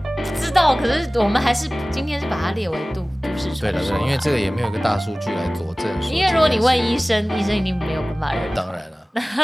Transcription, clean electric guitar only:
0.17 F3 A3 D#4 G4
0.69 F3 A3 D#4 G4
1.20 F3 A3 D#4 G4
1.71 F3 A3 D#4 G4
2.22 F3 A3 D#4 G4
2.73 F3 A3 D#4 G4
3.23 C3 E3 A#3 D4
3.73 C3 E3 A#3 D4
4.25 C3 E3 A#3 D4
4.76 C3 E3 A#3 D4
5.27 G3 B3 F4 A4
5.78 G3 B3 F4 A4
6.28 G3 B3 F4 A4
6.79 G3 B3 F4 A4
7.30 F3 A3 D#4 G4
7.81 F3 A3 D#4 G4
8.32 F3 A3 D#4 G4

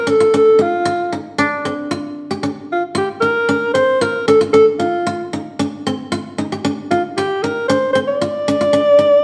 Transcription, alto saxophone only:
Already playing: A#4
0.09 A4
0.36 A4
0.62 F4
2.72 F4
2.98 G4
3.21 A#4
3.74 C5
4.02 A#4
4.28 A4
4.53 A4
4.79 F4
6.91 F4
7.17 G4
7.43 A#4
7.68 C5
7.93 C5
8.08 D5

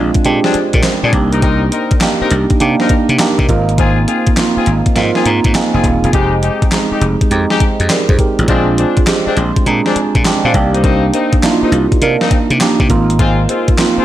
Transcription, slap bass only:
0.25 A#2
0.55 muted slap bass stroke
0.74 A#2
1.04 A#2
1.13 C2
2.21 muted slap bass stroke
2.31 C2
2.61 C3
2.90 muted slap bass stroke
3.09 C3
3.39 C3
3.49 G#1
4.57 muted slap bass stroke
4.67 G#1
4.96 G#2
5.26 G#2
5.45 G#2
5.74 F1
5.84 D#1
6.04 E1
6.13 F1
6.92 muted slap bass stroke
7.01 F1
7.31 F2
7.60 muted slap bass stroke
7.80 F2
8.09 F2
8.39 A1
8.49 A#1
9.27 muted slap bass stroke
9.37 A#1
9.66 A#2
9.96 muted slap bass stroke
10.15 A#2
10.45 A#2
10.54 C2
11.63 muted slap bass stroke
11.72 C2
12.02 C3
12.31 muted slap bass stroke
12.50 C3
12.80 C3
12.90 G#1
13.98 muted slap bass stroke

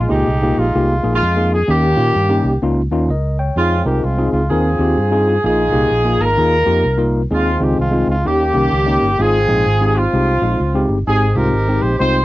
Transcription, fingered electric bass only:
0.10 C#2
0.28 C2
0.57 A#1
0.75 C2
1.04 A#1
1.22 F2
1.68 D#2
1.97 A#2
2.15 G2
2.44 C2
2.62 C#2
2.91 D#2
3.09 C#2
3.56 F2
3.85 C2
4.04 C2
4.33 C#2
4.51 D#2
4.79 D#2
4.97 G2
5.44 A#1
5.72 C2
5.90 A#1
6.19 G#1
6.37 D#2
6.67 F2
6.85 C2
7.31 D#2
7.61 C#2
7.79 C2
8.07 C#2
8.25 D#2
8.55 C2
8.72 C#2
9.01 G1
9.19 G#1
9.47 A#1
9.66 G#1
10.13 C2
10.42 A#1
10.60 C#2
10.89 G1
11.07 G#1
11.35 C2
11.53 G#1
11.82 A#1
12.00 C2

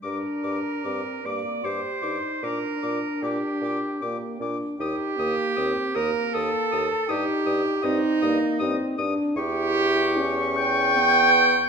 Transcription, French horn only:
0.03 D4
0.85 C4
1.24 A#3
1.65 G4
2.03 D#4
2.43 D4
4.02 A#3
4.41 D4
4.79 D#4
5.18 A#3
5.57 C4
5.95 A#3
7.09 D#4
7.84 C4
8.23 A#3
8.62 C4
8.99 D4
9.36 E4
10.17 C#4
10.96 B3

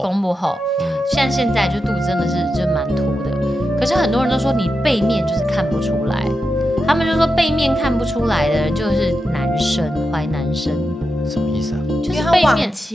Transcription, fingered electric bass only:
1.13 C#2
1.48 C#2
1.84 C#2
2.19 D#2
2.54 C#2
2.89 C#2
3.25 C#2
3.60 A#1
3.95 C2
4.31 C2
4.66 C2
5.01 D2
5.36 C2
5.71 C2
6.07 C2
6.42 G1
6.77 F1
7.13 F1
7.48 F1
7.83 G1
8.19 F1
8.54 F1
8.89 F1
9.25 C2
9.60 D2
9.95 D2
10.30 D2
10.65 E2
11.01 D2
11.36 D2
11.72 D2
12.07 A#1
12.42 C#2

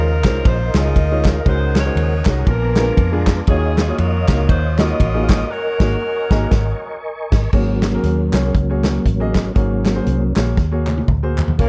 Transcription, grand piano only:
Already playing: C#3
0.25 G#3 C#4 D#4 F4 C5
0.76 G#3 C#4 D#4 F4 G#4
1.11 G#3 C#4 D#4 F4 C#5
1.45 C#3 G#3 C#4 D#4 F#4 A#4
1.85 G#3 C#4 D#4 F#4 C5
2.26 G#3 C#4 D#4 F#4 C#5
2.47 A#2
2.77 G#3 B3 D4 F4 A#4
3.12 G#3 B3 D4 F4 G#4
3.48 D#3 A#3 D#4 F4 F#4 C#5
3.88 A#3 D#4 F4 F#4 C#5
4.28 A#3 D#4 F#4 A#4 F5
4.78 A#3 D#4 F4 F#4 D#5
5.14 A#3 D#4 F4 F#4 G#4
5.81 A#3 D#4 F#4 G#4 C#5
6.31 A#3 D#4 F#4 G#4 D#5 A#5
7.53 G#2 A#3 F#4 G#4 C#5
7.95 A#3 F#4 G#4 A#4
8.34 A#3 F#4 G#4 C#5
8.70 A#3 F#4 G#4 C#5
9.20 A#3 F#4 G#4 D#5
9.55 G#2 A#3 F#4 G#4 C#5
9.94 A#3 F#4 G#4 C5
10.36 A#3 F#4 G#4 C#5
10.71 A#3 F#4 G#4 C#5
11.23 A#3 F#4 G#4 C5
11.59 C#3 A#3 F4 G#4 C#5

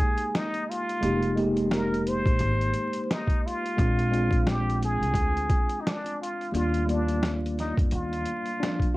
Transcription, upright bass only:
1.03 F1
2.26 A#1
2.40 G#1
3.78 A#1
5.01 C2
5.14 D2
6.54 D#2
7.78 F2
7.92 D#2

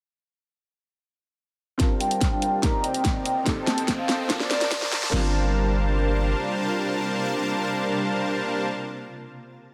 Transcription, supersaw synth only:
1.80 G3 D4 A#4 C5 F5 A5
2.63 C4 C5 D5 D#5 A#5
3.46 C4 C5 D#5 G5 A5
4.30 A#3 A#4 C5 D5 A5
5.13 G3 D4 A#4 C5 F5 A5

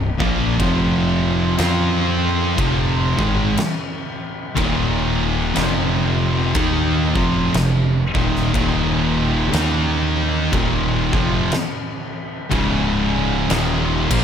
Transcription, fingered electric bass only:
Already playing: C1
0.20 A#1
0.60 F1
1.59 F2
2.58 F1
3.18 G#1
4.57 D#1
5.56 F1
6.55 D#2
7.15 F1
7.54 F1
8.15 D#1
8.54 D#1
9.53 D#2
10.53 D#1
11.13 F1
12.52 C#1
13.50 D#1
14.11 A#1

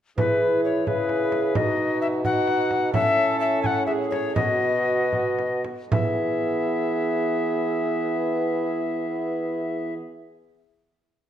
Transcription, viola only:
0.18 G#4
0.89 G#4
1.57 F#4
2.26 F#4
2.94 A4
3.87 G#4
4.36 F#4
5.92 G#4

